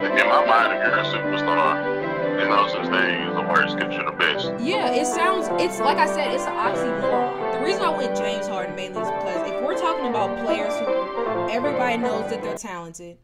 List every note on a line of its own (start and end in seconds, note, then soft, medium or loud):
0.00 0.88 C3 medium
0.00 1.97 G3 medium
0.00 2.80 G3 medium
0.00 0.28 C4 medium
0.00 0.10 D4 medium
0.00 0.04 B4 medium
0.00 0.88 C5 medium
0.00 0.05 D5 medium
0.00 0.06 D5 medium
0.09 0.38 G3 medium
0.09 0.38 C4 medium
0.09 0.13 E4 medium
0.09 0.20 E4 loud
0.09 0.19 C5 loud
0.09 0.14 E5 loud
0.09 0.19 E5 loud
0.19 0.47 F4 medium
0.19 0.28 F4 medium
0.19 0.48 D5 medium
0.19 0.28 F5 loud
0.19 0.26 F5 loud
0.29 0.66 C4 medium
0.47 0.77 G3 medium
0.47 0.77 C4 medium
0.47 0.52 G4 medium
0.47 0.51 E5 loud
0.47 0.53 G5 medium
0.47 0.58 G5 loud
0.57 0.70 E4 medium
0.57 0.66 E4 medium
0.57 0.65 C5 medium
0.57 0.86 E5 medium
0.57 0.67 E5 loud
0.67 0.88 C4 medium
0.86 1.16 D2 medium
0.86 2.02 D3 medium
0.86 0.90 D4 medium
0.86 0.90 B4 medium
0.86 2.01 B4 medium
0.86 0.96 D5 loud
0.86 0.91 D5 loud
0.95 1.09 E4 medium
0.95 1.04 E4 medium
0.95 1.03 C5 medium
0.95 1.02 E5 medium
0.95 1.05 E5 medium
1.05 2.03 D4 medium
1.23 1.53 G3 medium
1.23 1.53 B3 medium
1.23 1.62 D4 medium
1.23 1.61 G4 medium
1.23 1.62 B4 medium
1.23 1.62 D5 medium
1.23 1.62 D5 loud
1.43 1.81 F4 medium
1.62 1.82 G3 medium
1.62 1.92 G3 medium
1.62 1.92 B3 medium
1.62 1.82 D4 medium
1.62 2.38 G4 medium
1.62 1.69 G4 medium
1.62 1.82 G4 loud
1.82 1.90 B3 medium
1.82 1.91 B3 medium
1.82 2.03 F4 medium
1.82 2.01 G4 medium
1.82 1.88 B4 medium
1.82 1.90 B4 medium
2.00 2.74 E2 medium
2.00 2.80 E3 medium
2.00 2.80 G3 medium
2.00 2.75 G3 medium
2.00 2.74 C4 medium
2.00 2.10 E4 medium
2.00 2.20 E4 medium
2.00 2.20 C5 medium
2.00 2.74 C5 medium
2.00 2.09 E5 medium
2.00 2.08 E5 medium
2.19 2.58 D4 medium
2.19 2.58 B4 medium
2.19 2.58 D5 medium
2.19 2.59 D5 medium
2.39 2.80 G4 soft
2.58 2.78 C4 medium
2.58 2.67 C4 medium
2.58 2.66 A4 medium
2.58 2.78 C5 medium
2.58 2.66 C5 medium
2.77 3.17 F2 medium
2.77 3.18 F3 medium
2.77 3.19 F3 medium
2.77 2.98 F3 medium
2.77 2.88 B3 medium
2.77 3.17 C4 medium
2.77 2.81 G4 medium
2.77 2.87 B4 medium
2.77 2.83 B4 medium
2.77 3.19 C5 medium
2.88 3.17 A3 medium
2.88 2.96 A3 medium
2.88 2.96 F4 medium
2.88 3.17 A4 medium
2.88 2.95 A4 medium
2.98 3.17 E3 soft
3.17 4.15 G2 medium
3.17 4.36 G2 medium
3.17 4.15 D3 soft
3.17 4.13 D3 medium
3.17 3.94 G3 medium
3.17 3.94 G3 soft
3.17 4.15 B3 medium
3.17 3.94 D4 medium
3.17 3.95 G4 medium
3.17 3.94 G4 medium
3.17 3.53 B4 medium
3.36 4.36 D3 soft
3.56 3.94 D4 soft
3.56 3.66 D5 medium
3.75 4.13 B3 soft
3.75 4.14 C5 medium
3.95 4.36 D4 soft
4.14 4.36 B3 soft
4.14 4.24 B4 soft
4.34 4.67 C2 medium
4.34 5.48 C3 medium
4.34 4.67 C3 medium
4.34 4.39 G3 medium
4.34 4.44 G5 medium
4.44 4.57 E3 medium
4.44 4.72 E5 medium
4.53 5.51 C4 soft
4.72 4.77 C4 medium
4.72 5.46 E4 medium
4.72 4.81 E4 medium
4.72 4.81 G4 soft
4.72 5.10 G4 medium
4.72 4.76 C6 medium
4.82 5.13 B3 medium
4.82 4.90 B5 medium
5.11 5.43 A3 medium
5.11 5.20 E4 medium
5.11 5.20 G4 medium
5.11 5.40 A5 medium
5.40 5.49 G3 medium
5.40 5.49 G5 medium
5.49 5.81 C2 medium
5.49 6.63 C3 medium
5.49 5.82 C3 medium
5.49 5.63 F3 medium
5.49 5.88 A4 medium
5.49 5.78 F5 medium
5.68 6.66 B3 medium
5.78 5.84 A3 medium
5.78 5.88 A5 medium
5.88 6.44 G3 medium
5.88 5.96 F4 medium
5.88 6.26 G4 medium
5.88 5.96 B4 medium
5.88 6.44 G5 medium
6.07 6.66 B4 medium
6.25 6.63 F4 medium
6.25 6.34 F4 medium
6.25 7.01 G4 medium
6.25 6.34 B4 medium
6.63 6.96 C2 medium
6.63 6.96 C3 medium
6.63 7.43 C3 medium
6.63 6.75 G3 loud
6.63 7.02 E4 medium
6.63 6.68 G5 medium
6.74 7.02 E3 medium
6.74 6.82 E5 medium
6.83 7.81 C4 medium
7.02 7.11 C4 loud
7.02 7.11 E4 medium
7.02 7.40 G4 medium
7.02 7.11 C5 medium
7.02 7.12 C6 medium
7.11 7.25 B3 medium
7.11 7.19 B5 medium
7.40 7.73 F1 medium
7.40 7.81 F2 medium
7.40 7.73 F2 medium
7.40 7.69 A3 medium
7.40 7.50 F4 medium
7.40 7.79 A4 medium
7.40 7.50 C5 medium
7.40 7.69 A5 medium
7.60 7.81 F4 soft
7.70 7.75 G3 medium
7.70 7.74 G5 medium
7.78 8.12 G1 medium
7.78 8.12 G2 medium
7.78 8.97 G2 medium
7.78 8.75 G3 medium
7.78 8.74 B4 medium
7.78 8.74 G5 medium
7.98 8.97 B3 soft
8.18 8.27 B2 medium
8.18 8.27 D4 soft
8.18 8.27 B4 soft
8.28 8.57 G2 soft
8.57 8.61 E3 medium
8.57 8.65 D4 soft
8.57 8.65 B4 soft
8.57 8.98 D5 soft
8.67 8.75 D3 soft
8.77 8.97 D4 soft
8.95 9.28 C2 medium
8.95 9.28 C3 medium
8.95 10.12 C3 medium
8.95 9.00 A3 medium
8.95 9.31 A4 medium
8.95 9.00 A5 medium
9.05 9.34 G3 medium
9.05 9.14 G5 soft
9.15 10.29 C4 soft
9.34 9.46 E4 medium
9.34 9.43 E4 soft
9.34 9.73 G4 soft
9.34 9.43 C5 soft
9.34 9.39 E6 medium
9.44 9.73 D4 medium
9.44 9.53 D6 medium
9.53 9.90 E4 soft
9.72 10.04 C4 medium
9.72 9.81 E4 medium
9.72 10.10 A4 medium
9.72 9.81 C5 medium
9.72 10.01 C6 medium
10.02 10.12 B3 medium
10.02 10.11 B5 medium
10.10 10.43 A#1 medium
10.10 11.27 A#2 medium
10.10 10.43 A#2 medium
10.10 10.19 A#3 medium
10.10 10.86 G4 medium
10.10 10.15 A#5 medium
10.20 10.33 G3 medium
10.20 10.49 G5 medium
10.30 12.04 C4 soft
10.49 10.53 E4 medium
10.49 10.57 E4 medium
10.49 10.86 C5 medium
10.49 10.57 C5 medium
10.49 10.53 E6 medium
10.58 10.86 D4 medium
10.58 10.87 D6 medium
10.68 11.05 E4 medium
10.87 11.00 C4 medium
10.87 10.96 E4 medium
10.87 11.25 G4 medium
10.87 10.96 C5 medium
10.87 11.16 C6 medium
11.06 11.27 E4 medium
11.16 11.21 A#3 medium
11.16 11.20 A#5 medium
11.25 11.58 A1 medium
11.25 11.65 A2 medium
11.25 11.58 A2 medium
11.25 11.34 A3 medium
11.25 11.34 F4 medium
11.25 11.64 C5 medium
11.25 11.34 C5 medium
11.25 11.35 A5 medium
11.34 11.47 F3 medium
11.34 11.43 F5 medium
11.46 12.05 C5 medium
11.64 11.96 F1 medium
11.64 12.04 F2 medium
11.64 11.96 F2 medium
11.64 11.68 D4 loud
11.64 11.73 F4 medium
11.64 11.72 A4 medium
11.64 12.03 A4 medium
11.64 11.68 D6 medium
11.73 11.86 C4 medium
11.73 11.83 C6 medium
11.83 12.20 F4 soft
11.83 12.04 A4 medium
12.02 12.35 G1 medium
12.02 12.43 G2 medium
12.02 12.35 G2 medium
12.02 12.07 B3 medium
12.02 12.11 F4 soft
12.02 12.41 B4 medium
12.02 12.11 B4 soft
12.02 12.07 B5 medium
12.12 12.26 G3 medium
12.12 12.41 G5 medium
12.22 12.57 G4 soft
12.41 12.57 C2 soft
12.41 12.57 C3 soft
12.41 12.57 E3 medium
12.41 12.57 C5 soft
12.41 12.57 E5 soft